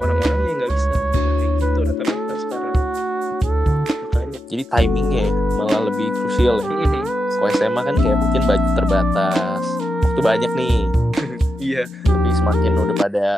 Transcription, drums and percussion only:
0.02 closed hi-hat soft
0.02 shaker soft
0.22 finger snap medium
0.22 snare medium
0.22 clap medium
0.22 closed hi-hat medium
0.22 shaker medium
0.48 shaker soft
0.66 closed hi-hat medium
0.66 shaker soft
0.93 kick medium
0.93 shaker soft
1.12 kick loud
1.12 crash medium
1.12 shaker medium
1.39 shaker soft
1.59 closed hi-hat medium
1.59 shaker soft
1.85 shaker soft
2.05 finger snap medium
2.05 snare medium
2.05 clap medium
2.05 closed hi-hat medium
2.05 shaker medium
2.28 closed hi-hat soft
2.28 shaker soft
2.34 snare soft
2.50 closed hi-hat medium
2.50 shaker soft
2.75 kick medium
2.75 shaker soft
2.94 closed hi-hat medium
2.94 shaker medium
3.21 shaker soft
3.40 kick medium
3.40 closed hi-hat medium
3.40 shaker soft
3.66 kick medium
3.66 shaker soft
3.86 finger snap medium
3.86 snare medium
3.86 clap medium
3.86 closed hi-hat medium
3.86 shaker medium
4.13 kick medium
4.13 shaker soft
4.32 closed hi-hat medium
4.32 shaker soft
4.59 shaker medium
4.77 kick loud
4.77 closed hi-hat medium
4.77 shaker medium
5.03 shaker soft
5.23 closed hi-hat medium
5.23 shaker soft
5.50 shaker soft
5.69 finger snap medium
5.69 snare loud
5.69 clap medium
5.69 closed hi-hat medium
5.69 shaker medium
5.93 shaker soft
6.14 closed hi-hat medium
6.14 shaker soft
6.38 kick medium
6.38 shaker soft
6.59 closed hi-hat medium
6.59 shaker medium
6.85 kick medium
6.85 shaker soft
7.05 closed hi-hat medium
7.05 shaker medium
7.30 shaker soft
7.50 finger snap medium
7.50 closed hi-hat medium
7.50 shaker medium
7.54 snare medium
7.54 clap medium
7.76 closed hi-hat soft
7.76 shaker soft
7.95 kick loud
7.95 closed hi-hat medium
7.95 shaker soft
8.21 shaker soft
8.41 closed hi-hat medium
8.41 shaker medium
8.67 shaker soft
8.87 closed hi-hat medium
8.87 shaker soft
9.12 shaker soft
9.32 finger snap medium
9.32 closed hi-hat medium
9.32 shaker medium
9.36 snare medium
9.36 clap medium
9.56 shaker soft
9.62 snare soft
9.76 closed hi-hat medium
9.76 shaker soft
9.81 snare soft
10.02 kick loud
10.02 shaker soft
10.22 closed hi-hat medium
10.22 shaker medium
10.48 shaker soft
10.69 kick medium
10.69 closed hi-hat medium
10.69 shaker medium
10.94 kick medium
10.94 shaker soft
11.14 finger snap medium
11.14 snare medium
11.14 closed hi-hat medium
11.14 shaker medium
11.18 clap medium
11.39 kick medium
11.39 closed hi-hat soft
11.39 shaker soft
11.58 closed hi-hat medium
11.58 shaker soft
11.85 shaker medium
12.05 kick loud
12.05 closed hi-hat medium
12.05 shaker medium
12.30 shaker soft
12.51 closed hi-hat medium
12.51 shaker soft
12.77 shaker soft
12.97 finger snap medium
12.97 closed hi-hat medium
12.97 shaker medium

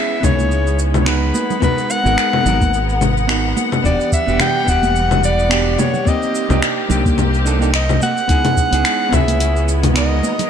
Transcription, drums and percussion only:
0.23 kick loud
0.23 low conga medium
0.23 shaker medium
0.38 high conga medium
0.38 shaker soft
0.52 shaker soft
0.67 shaker soft
0.79 shaker medium
0.94 low conga medium
0.94 shaker soft
1.06 finger snap loud
1.06 shaker soft
1.34 high conga medium
1.34 shaker medium
1.50 low conga medium
1.50 shaker soft
1.62 kick loud
1.62 low conga medium
1.62 shaker soft
1.78 shaker soft
1.90 shaker medium
2.06 shaker soft
2.18 finger snap medium
2.18 shaker soft
2.33 low conga medium
2.46 low conga medium
2.46 shaker medium
2.61 kick medium
2.61 high conga medium
2.61 shaker soft
2.74 shaker soft
2.89 shaker soft
3.01 low conga medium
3.01 shaker medium
3.17 shaker soft
3.29 finger snap loud
3.29 shaker soft
3.57 high conga loud
3.57 shaker medium
3.72 low conga medium
3.72 shaker soft
3.85 kick loud
3.85 shaker soft
4.01 shaker soft
4.12 kick loud
4.12 shaker medium
4.28 shaker soft
4.40 finger snap medium
4.40 low conga medium
4.40 shaker soft
4.68 kick loud
4.68 shaker medium
4.83 high conga medium
4.83 shaker soft
4.96 shaker soft
5.11 low conga medium
5.11 shaker soft
5.24 shaker medium
5.39 shaker soft
5.51 finger snap loud
5.51 shaker soft
5.78 high conga loud
5.78 low conga medium
5.78 shaker medium
5.94 low conga medium
5.94 shaker soft
6.07 kick loud
6.07 shaker soft
6.23 shaker soft
6.35 shaker medium
6.50 low conga medium
6.50 shaker soft
6.62 finger snap medium
6.62 shaker soft
6.90 low conga medium
6.90 shaker medium
7.06 kick loud
7.06 high conga medium
7.06 shaker soft
7.18 low conga medium
7.18 shaker soft
7.34 shaker soft
7.46 shaker medium
7.62 shaker soft
7.74 finger snap loud
7.74 shaker soft
7.89 low conga medium
7.89 shaker soft
8.02 high conga medium
8.02 shaker medium
8.17 shaker soft
8.29 kick loud
8.29 open hi-hat soft
8.29 shaker soft
8.45 open hi-hat soft
8.45 low conga medium
8.45 shaker soft
8.57 kick medium
8.57 shaker medium
8.73 open hi-hat soft
8.73 shaker soft
8.85 finger snap medium
8.85 open hi-hat soft
8.85 shaker soft
9.13 kick loud
9.13 low conga medium
9.13 shaker medium
9.28 open hi-hat soft
9.28 high conga medium
9.28 shaker soft
9.40 open hi-hat medium
9.40 shaker soft
9.57 shaker soft
9.68 shaker medium
9.83 open hi-hat soft
9.83 low conga medium
9.83 shaker soft
9.96 finger snap medium
9.96 open hi-hat medium
9.96 shaker soft
10.23 high conga medium
10.23 shaker medium
10.39 open hi-hat soft
10.39 low conga medium
10.39 shaker soft

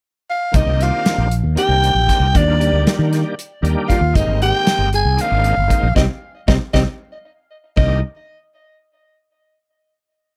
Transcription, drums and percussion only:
0.54 kick medium
0.54 closed hi-hat medium
0.81 closed hi-hat medium
1.06 snare loud
1.06 closed hi-hat medium
1.31 closed hi-hat medium
1.57 closed hi-hat medium
1.84 closed hi-hat medium
2.09 kick medium
2.09 snare soft
2.09 closed hi-hat medium
2.35 kick medium
2.35 closed hi-hat medium
2.61 closed hi-hat medium
2.87 snare loud
2.87 closed hi-hat medium
3.13 snare soft
3.13 closed hi-hat medium
3.39 closed hi-hat medium
3.65 closed hi-hat medium
3.90 kick medium
3.90 closed hi-hat medium
4.15 kick medium
4.15 closed hi-hat medium
4.42 closed hi-hat medium
4.67 snare loud
4.67 closed hi-hat medium
4.93 closed hi-hat medium
5.19 closed hi-hat medium
5.44 closed hi-hat medium
5.70 kick medium
5.70 closed hi-hat medium
5.96 kick medium
5.96 snare medium
6.48 kick medium
6.48 snare medium
6.74 kick medium
6.74 snare medium
7.77 kick medium

